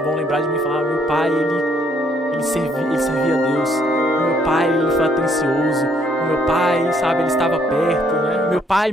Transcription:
Already playing: french horn G4, clarinet D5
0.28 bassoon D3, french horn F4, clarinet A4, oboe A#5, flute D6
0.70 clarinet A#4
1.11 french horn D4
1.91 french horn C4
2.32 french horn A#3
2.73 bassoon C3, french horn C4, oboe A5, flute F6
3.14 oboe A#5
3.55 french horn D#4, clarinet G4, oboe C6, flute D#6
3.97 clarinet A#4
4.19 clarinet D5
4.37 french horn F4, clarinet C5, oboe G5, flute D#6
4.81 clarinet A#4
5.20 bassoon C3, french horn D#4, oboe A5, flute F6
5.62 french horn D4, oboe A#5
6.02 french horn D#4, clarinet C5, oboe C6, flute D#6
6.47 clarinet D#5
6.86 french horn C4, clarinet F5, oboe A5
7.28 clarinet D#5
7.48 clarinet D5
7.68 bassoon D3, french horn A3, clarinet C5, oboe F#5, flute D6
8.10 clarinet A#4
8.54 bassoon D#3, french horn G3, clarinet A4, oboe G5, flute C6

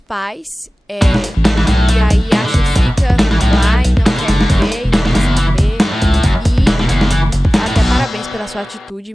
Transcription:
1.02 sub bass B1, distorted electric guitar B2, kick, closed hi-hat
1.14 snare
1.24 closed hi-hat
1.36 sub bass A1
1.45 distorted electric guitar A3, snare, closed hi-hat
1.58 distorted electric guitar E3, snare
1.67 sub bass B1, distorted electric guitar A2, snare, closed hi-hat
1.89 distorted electric guitar A3, closed hi-hat
2.10 sub bass B1, kick, closed hi-hat
2.32 distorted electric guitar B2, snare, closed hi-hat
2.45 distorted electric guitar D3
2.54 sub bass F#1, kick, closed hi-hat
2.66 closed hi-hat
2.75 sub bass B1, distorted electric guitar B2, kick, closed hi-hat
2.97 kick, closed hi-hat
3.10 sub bass A1, kick
3.19 distorted electric guitar A3, snare, closed hi-hat
3.31 distorted electric guitar E3, snare
3.41 sub bass B1, distorted electric guitar A2, closed hi-hat
3.53 snare
3.62 distorted electric guitar A3, closed hi-hat
3.84 sub bass B1, closed hi-hat
3.97 kick
4.06 distorted electric guitar B2, snare, closed hi-hat
4.18 distorted electric guitar D3, closed hi-hat
4.28 sub bass F#1, snare, closed hi-hat
4.41 snare
4.49 sub bass F#1, distorted electric guitar F#2, kick, closed hi-hat
4.62 snare
4.72 closed hi-hat
4.84 sub bass E1
4.93 distorted electric guitar E3, snare, closed hi-hat
5.05 distorted electric guitar B2, snare
5.15 sub bass F#1, distorted electric guitar E2, snare, closed hi-hat
5.36 distorted electric guitar E3, closed hi-hat
5.58 sub bass F#1, kick, closed hi-hat
5.80 distorted electric guitar F#2, snare, closed hi-hat
5.92 distorted electric guitar A2
6.02 sub bass C#2, kick, closed hi-hat
6.14 closed hi-hat
6.23 sub bass F#1, distorted electric guitar F#2, kick, closed hi-hat
6.45 kick, closed hi-hat
6.58 sub bass E1, kick
6.67 distorted electric guitar E3, snare, closed hi-hat
6.79 distorted electric guitar B2, snare
6.89 sub bass F#1, distorted electric guitar E2, closed hi-hat
7.01 snare
7.11 distorted electric guitar E3, closed hi-hat
7.32 sub bass F#1, closed hi-hat
7.45 kick
7.54 distorted electric guitar F#2, snare, closed hi-hat
7.66 distorted electric guitar A2, closed hi-hat
7.76 sub bass B1, distorted electric guitar B2, kick, crash

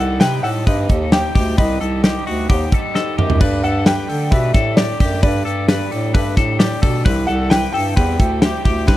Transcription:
Already playing: bass clarinet C2, upright piano D#4 G4 C5 D#5 F#5, overdriven electric guitar G4
0.00 overdriven electric guitar G3 D#4, clean electric guitar A4
0.20 bass clarinet C3, overdriven electric guitar D#3 G3 D#4, upright piano D#4 G4 C5 D#5 G5, clean electric guitar B4, snare, hi-hat pedal, open hi-hat
0.24 overdriven electric guitar G4
0.43 bass clarinet A2, overdriven electric guitar G3 D#4 G4, clean electric guitar A4, upright piano F#5, hi-hat pedal, open hi-hat
0.66 bass clarinet G2, overdriven electric guitar C3 D#3 G3 D#4 G4, upright piano D#4 G4 C5 D#5, clean electric guitar B4, kick, hi-hat pedal, open hi-hat
0.89 bass clarinet D#2, overdriven electric guitar G3 D#4 G4, clean electric guitar A4, kick, hi-hat pedal, open hi-hat
1.11 overdriven electric guitar D#3 G3 D#4 G4, upright piano D#4 G4 C5 D#5 G5, clean electric guitar G4, snare, hi-hat pedal, open hi-hat
1.34 bass clarinet D2, overdriven electric guitar G3 D#4 G4, clean electric guitar G4, kick, hi-hat pedal, open hi-hat
1.57 bass clarinet C2, overdriven electric guitar C3 D#3 G3 D#4 G4, upright piano D#4 G4 C5 D#5, clean electric guitar B4, kick, hi-hat pedal, open hi-hat
1.80 bass clarinet C2, overdriven electric guitar G3 D#4 G4, clean electric guitar A4, hi-hat pedal, open hi-hat
2.02 overdriven electric guitar D#3 G3 D#4 G4, upright piano D#4 G4 C5 D#5, clean electric guitar G4, snare, hi-hat pedal, open hi-hat
2.26 bass clarinet D2, overdriven electric guitar G3 D#4 G4, clean electric guitar F#4, hi-hat pedal, open hi-hat
2.48 bass clarinet D#2, overdriven electric guitar C3 D#3 G3 D#4 G4, upright piano D#4 G4 C5 F#5, clean electric guitar G4, kick, hi-hat pedal, open hi-hat
2.71 overdriven electric guitar G3 D#4 G4, clean electric guitar A4, kick, hi-hat pedal, open hi-hat
2.93 overdriven electric guitar D#3 G3 D#4 G4, upright piano D#4 G4 C5 D#5, clean electric guitar A4, snare
3.16 bass clarinet F#2, overdriven electric guitar G3 D#4 G4, clean electric guitar G4, mid tom
3.30 floor tom
3.39 bass clarinet G2, overdriven electric guitar G3 A3 D4 G4, upright piano D4 G4 A4 D5, clean electric guitar B4, kick, splash
3.62 bass clarinet G2, overdriven electric guitar A3 D4 G4, clean electric guitar A4, upright piano F#5, hi-hat pedal, open hi-hat
3.84 overdriven electric guitar G3 A3 D4 G4, upright piano D4 G4 A4 D5 G5, clean electric guitar B4, snare, hi-hat pedal, open hi-hat
4.08 bass clarinet D3, overdriven electric guitar A3 D4 G4, clean electric guitar A4, hi-hat pedal, open hi-hat
4.31 bass clarinet B2, overdriven electric guitar G3 A3 D4 G4, upright piano D4 G4 A4 D5 E5, clean electric guitar B4, kick, hi-hat pedal, open hi-hat
4.53 bass clarinet A2, overdriven electric guitar A3 D4 G4, clean electric guitar A4, kick, snare, hi-hat pedal, open hi-hat
4.76 overdriven electric guitar G3 A3 D4 G4, upright piano D4 G4 A4 D5, clean electric guitar G4, snare, hi-hat pedal, open hi-hat
4.99 bass clarinet F#2, overdriven electric guitar A3 D4 G4, clean electric guitar G4, kick, hi-hat pedal, open hi-hat
5.22 bass clarinet G2, overdriven electric guitar G3 A3 D4 G4, upright piano D4 G4 A4 D5, clean electric guitar B4, kick, hi-hat pedal, open hi-hat
5.45 bass clarinet G2, overdriven electric guitar A3 D4 G4, clean electric guitar A4, hi-hat pedal, open hi-hat
5.68 overdriven electric guitar G3 A3 D4 G4, upright piano D4 G4 A4 D5, clean electric guitar B4, snare, hi-hat pedal, open hi-hat
5.91 bass clarinet A2, overdriven electric guitar A3 D4 G4, clean electric guitar A4, hi-hat pedal, open hi-hat
6.14 bass clarinet G2, overdriven electric guitar G3 A3 D4 G4, upright piano D4 G4 A4 E5, clean electric guitar B4, kick, hi-hat pedal, open hi-hat
6.36 bass clarinet A2, overdriven electric guitar A3 D4 G4, clean electric guitar A4, kick, snare, hi-hat pedal, open hi-hat
6.59 overdriven electric guitar G3 A3 D4 G4, upright piano D4 G4 A4 D5, clean electric guitar G4, snare, hi-hat pedal, open hi-hat
6.81 bass clarinet B2, overdriven electric guitar A3 D4 G4, clean electric guitar A4, kick, hi-hat pedal, open hi-hat
7.05 bass clarinet C2, overdriven electric guitar C3 E3 G3 E4 G4, upright piano E4 G4 C5 E5, clean electric guitar B4, kick, hi-hat pedal, open hi-hat
7.27 bass clarinet C2, overdriven electric guitar G3 E4 G4, clean electric guitar A4, upright piano F#5, hi-hat pedal, open hi-hat
7.50 overdriven electric guitar E3 G3 E4 G4, upright piano E4 G4 C5 G5, clean electric guitar B4, snare, hi-hat pedal, open hi-hat
7.72 bass clarinet G2, overdriven electric guitar G3 E4 G4, clean electric guitar A4, upright piano G5, hi-hat pedal, open hi-hat
7.96 bass clarinet E2, overdriven electric guitar C3 E3 G3 E4 G4, upright piano E4 G4 C5 E5, clean electric guitar B4, kick, hi-hat pedal, open hi-hat
8.18 bass clarinet D2, overdriven electric guitar G3 E4 G4, clean electric guitar A4, kick, hi-hat pedal, open hi-hat
8.41 overdriven electric guitar E3 G3 E4 G4, upright piano E4 G4 C5 G5, clean electric guitar G4, snare, hi-hat pedal, open hi-hat
8.63 bass clarinet D2, overdriven electric guitar G3 E4 G4, clean electric guitar G4, kick, hi-hat pedal, open hi-hat
8.86 bass clarinet C2, overdriven electric guitar C3 E3 G3 E4 G4, upright piano E4 G4 C5 E5, clean electric guitar B4, kick, snare

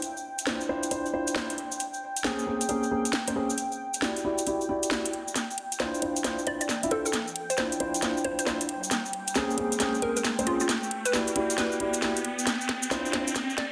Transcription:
Already playing: analog synth pad G5
0.02 closed hi-hat, cabasa
0.17 cabasa
0.39 closed hi-hat, cabasa
0.47 grand piano D4 E4 F4 C5, snare, cabasa
0.61 cabasa
0.69 grand piano D4 E4 F4 C5
0.83 closed hi-hat, cabasa
0.91 grand piano D4 E4 F4 C5, closed hi-hat, cabasa
1.06 cabasa
1.13 grand piano D4 E4 F4 C5
1.27 closed hi-hat, cabasa
1.36 grand piano D4 E4 F4 C5, snare, cabasa
1.50 closed hi-hat, cabasa
1.58 closed hi-hat
1.72 cabasa
1.80 closed hi-hat, cabasa
1.94 cabasa
2.16 closed hi-hat, cabasa
2.24 grand piano A#3 C4 C#4 G#4, snare, cabasa
2.39 cabasa
2.47 grand piano A#3 C4 C#4 G#4
2.61 closed hi-hat, cabasa
2.69 grand piano A#3 C4 C#4 G#4, closed hi-hat, cabasa
2.83 cabasa
2.91 grand piano A#3 C4 C#4 G#4
3.05 closed hi-hat, cabasa
3.13 snare, cabasa
3.27 grand piano A#3 C4 C#4 C5, closed hi-hat, cabasa
3.36 grand piano A#3 C4 C#4 G#4
3.50 cabasa
3.58 closed hi-hat, cabasa
3.72 cabasa
3.94 closed hi-hat, cabasa
4.02 grand piano E4 F#4 G4 D5, snare, cabasa
4.17 closed hi-hat, cabasa
4.24 grand piano E4 F#4 G4 D5
4.38 closed hi-hat, cabasa
4.47 grand piano E4 F#4 G4 D5, closed hi-hat, cabasa
4.61 cabasa
4.69 grand piano E4 F#4 G4 D5
4.83 closed hi-hat, cabasa
4.91 grand piano E4 F#4 G4 D5, snare, cabasa
5.05 closed hi-hat, cabasa
5.13 closed hi-hat
5.28 cabasa
5.36 analog synth pad G5, snare, closed hi-hat, riser, cabasa
5.51 cabasa
5.58 closed hi-hat
5.72 closed hi-hat, cabasa
5.80 grand piano D4 E4 F4 C5, snare, cabasa
5.95 cabasa
6.02 grand piano D4 E4 F4 C5, closed hi-hat
6.16 closed hi-hat, cabasa
6.24 grand piano D4 E4 F4 C5, snare, closed hi-hat, cabasa
6.38 cabasa
6.47 grand piano D4 E4 F4 C5, synth pluck D5, closed hi-hat
6.61 synth pluck D5, closed hi-hat, cabasa
6.69 snare, cabasa
6.83 grand piano D4 E4 F4 E5, closed hi-hat, cabasa
6.91 grand piano D4 E4 F4 C5, synth pluck A4, closed hi-hat
7.05 synth pluck A4, cabasa
7.13 snare, closed hi-hat, cabasa
7.27 cabasa
7.36 closed hi-hat
7.50 synth pluck C5, closed hi-hat, cabasa
7.57 grand piano D4 E4 F4 C5, synth pluck C5, snare, cabasa
7.72 closed hi-hat, cabasa
7.80 grand piano D4 E4 F4 C5, closed hi-hat
7.94 closed hi-hat, cabasa
8.02 grand piano D4 E4 F4 C5, snare, closed hi-hat, cabasa
8.17 cabasa
8.24 grand piano D4 E4 F4 C5, synth pluck C5, closed hi-hat
8.39 synth pluck C5, closed hi-hat, cabasa
8.47 grand piano D4 E4 F4 C5, snare, cabasa
8.61 closed hi-hat, cabasa
8.69 closed hi-hat
8.84 cabasa
8.91 snare, closed hi-hat, cabasa
9.05 cabasa
9.13 closed hi-hat
9.28 closed hi-hat, cabasa
9.35 grand piano A#3 C4 C#4 G#4, snare, cabasa
9.50 cabasa
9.58 grand piano A#3 C4 C#4 G#4, closed hi-hat
9.72 closed hi-hat, cabasa
9.80 grand piano A#3 C4 C#4 G#4, snare, closed hi-hat, cabasa
9.95 cabasa
10.02 grand piano A#3 C4 C#4 G#4, synth pluck A#4, closed hi-hat
10.17 synth pluck A#4, closed hi-hat, cabasa
10.24 snare, cabasa
10.39 grand piano A#3 C4 C#4 C5, closed hi-hat, cabasa
10.47 grand piano A#3 C4 C#4 G#4, synth pluck F4, closed hi-hat
10.60 synth pluck F4, cabasa
10.69 snare, closed hi-hat, cabasa
10.83 cabasa
10.91 closed hi-hat
11.05 synth pluck B4, closed hi-hat, cabasa
11.13 grand piano E4 F#4 G4 D5, snare, cabasa
11.27 closed hi-hat, cabasa
11.36 grand piano E4 F#4 G4 D5, closed hi-hat
11.50 closed hi-hat, cabasa
11.58 grand piano E4 F#4 G4 D5, synth pluck B4, snare, closed hi-hat, cabasa
11.72 cabasa
11.80 grand piano E4 F#4 G4 D5, closed hi-hat
11.93 closed hi-hat, cabasa
12.02 grand piano E4 F#4 G4 D5, snare, cabasa
12.17 closed hi-hat, cabasa
12.25 closed hi-hat
12.39 cabasa
12.47 analog synth pad G5, snare, closed hi-hat, cabasa
12.61 cabasa
12.69 snare, closed hi-hat
12.82 closed hi-hat, cabasa
12.91 grand piano D4 E4 F4 C5, snare, cabasa
13.06 cabasa
13.13 grand piano D4 E4 F4 C5, snare, closed hi-hat
13.27 closed hi-hat, cabasa
13.35 snare, closed hi-hat, cabasa
13.50 cabasa
13.58 synth pluck D5, snare, closed hi-hat

